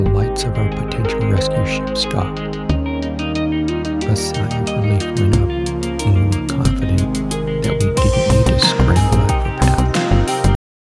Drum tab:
CC |----------------|----------------|----------------|x---------------|
HH |x-xxx-xxx-xxx-xx|x-xxx-xxx-xxx-xx|x-xxx-xxx-xxx-xx|x-oxx-oxx-oxx-ox|
SD |----------------|----------------|----------------|----o-------o---|
BD |----------------|----------------|----------------|o-----o-o-------|